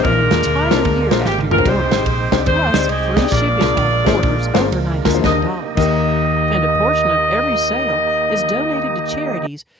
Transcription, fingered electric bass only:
X:1
M:4/4
L:1/8
Q:"Swing" 1/4=126
K:Eb
V:1 name="Fingered electric bass" clef=bass
B,,, E,, D,, C,, D,, B,,, A,,,2 | C,, A,,, B,,, C,, E,, D,, C,,2 | B,,, C,, B,,, A,,, B,,, G,,, _D,, =D,, | E,, z E,,6- |
E,,8 |]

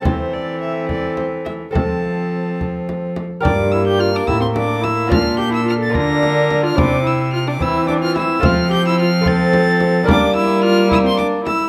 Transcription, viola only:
X:1
M:6/8
L:1/16
Q:3/8=72
K:Gdor
V:1 name="Viola"
A12 | A8- A2 z2 | D2 E G F D E C D2 E2 | F2 G E F A B4- B F |
D2 E2 F D E2 D F E2 | F2 G E F2 A6 | D2 E2 F2 E C D2 E2 |]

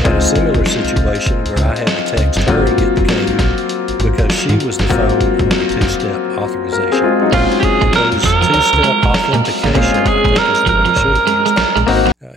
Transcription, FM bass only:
X:1
M:4/4
L:1/16
Q:"Swing 16ths" 1/4=99
K:Bbm
V:1 name="FM bass" clef=bass
D,,2 z D,, z C,, C,, z2 D,, D,, z3 D,, =G,,, | A,,,2 z G,,, z B,,, B,,, z2 A,,, A,,, z2 A,, z =G,,, | A,,,2 z A,,, z G,,, G,,, z8 z | B,,, z2 B,,, z F,, F,,2 D,, D,, z B,,, z B,, z =A,,, |
B,,, z2 B,,, z2 A,,,2 A,,,2 z2 B,,, B,,, A,,,2 |]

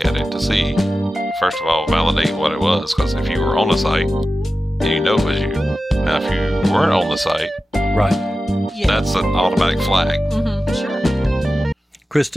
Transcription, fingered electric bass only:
X:1
M:4/4
L:1/16
Q:"Swing 16ths" 1/4=82
K:Gm
V:1 name="Fingered electric bass" clef=bass
G,,, z ^F,,,2 G,,2 z4 G,,,2 z2 G,, z | G,,,2 G,,, z G,,,8 G,,,2 D,, z | G,,, z ^F,,,2 G,,2 z4 G,,,2 z2 G,, z | G,,,2 G,,, z G,,,8 C,,2 D,,2 |]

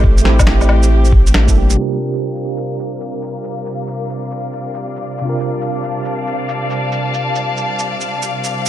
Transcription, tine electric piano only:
X:1
M:4/4
L:1/16
Q:"Swing 16ths" 1/4=138
K:Cmix
V:1 name="Tine electric piano"
[A,CEG]2 [A,CEG]8 z3 [A,CEA] [G,B,DG]2 | [C,DFGB]16- | [C,DFGB]16 | [C,DFGB]16- |
[C,DFGB]16 |]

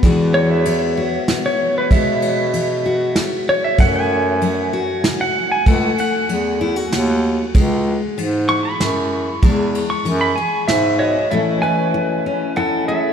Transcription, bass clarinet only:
X:1
M:3/4
L:1/8
Q:1/4=96
K:E
V:1 name="Bass clarinet" clef=bass
E,,4- E,, z | B,,6 | F,,6 | C,, z E,,2 D,,2 |
C,,2 G,,2 F,,2 | E,,2 F,, z G,,2 | z6 |]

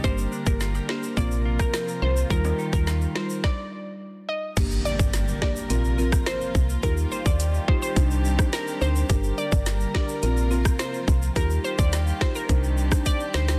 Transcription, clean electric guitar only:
X:1
M:4/4
L:1/16
Q:1/4=106
K:Gm
V:1 name="Clean electric guitar"
[G,B]2 D2 F G B2 B,2 F2 C2 F2 | [E,B]2 E2 F2 B2 z8 | z16 | z16 |
z16 | z16 |]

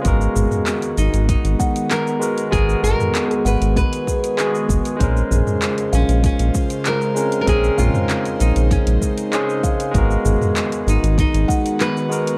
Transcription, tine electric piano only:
X:1
M:4/4
L:1/8
Q:1/4=97
K:Abdor
V:1 name="Tine electric piano"
[A,CGB]6- [A,CGB] [A,CGB] | [A,CGB] z4 z [A,CGA]2 | [A,DB=c]6- [A,DBc] [A,=CDB] | [A,=CDB] z4 z [A,DA=c]2 |
[A,CGB]6- [A,CGB] [A,CGB] |]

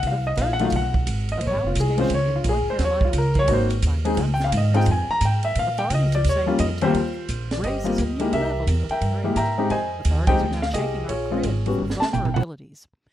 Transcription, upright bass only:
X:1
M:4/4
L:1/8
Q:"Swing" 1/4=174
K:Bbdor
V:1 name="Upright bass" clef=bass
C,,2 B,,,2 =B,,,2 A,,,2 | (3B,,, A,,, F,,, C,,2 D,,2 B,,, z | E,,2 D,,2 A,,,2 E,,2 | D,,2 A,,2 F,, z A,,2 |
B,,2 D,,2 E,,2 F,,2 | [K:Eb] E,,2 B,,,2 G,,,2 D,,2 | C,,2 =E,, z G,,2 A,,2 | F,,2 E,,2 D,,2 C,,2 |
B,,,2 A,,,2 G,,, z =A,,,2 |]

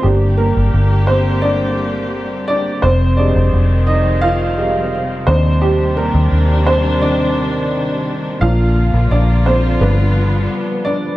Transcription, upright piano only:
X:1
M:4/4
L:1/8
Q:1/4=86
K:Cm
V:1 name="Upright piano"
G [B,B]2 [Cc] [Dd]3 [Dd] | [Cc] [Dd]2 [Ee] [Ff]3 c | [G,G] [B,B]2 [Cc] d4 | [Ff]2 [Dd] [Cc] =B3 [Dd] |]
V:2 name="Upright piano"
[G,B,D]8 | z [G,A,E] z3 [G,A,E] z [E,CD]- | [E,CD]4 [E,CD] z3 | [F,B,D]4 [F,=B,D]3 z |]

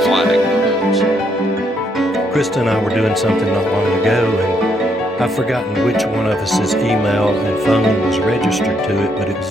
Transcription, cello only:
X:1
M:5/4
L:1/8
Q:1/4=158
K:F#phr
V:1 name="Cello"
B, A, B, z G, A, z G, B, z | C B, C z A, B, z A, z2 | C B, C z A, B, z A, z2 | C A, C z F, A, z4 |
C A, C z F, A, z4 |]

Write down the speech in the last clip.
flag. hmm Sure. Krista and I were doing something not long ago, and I've forgotten which one of us's email and phone was registered to it, but it was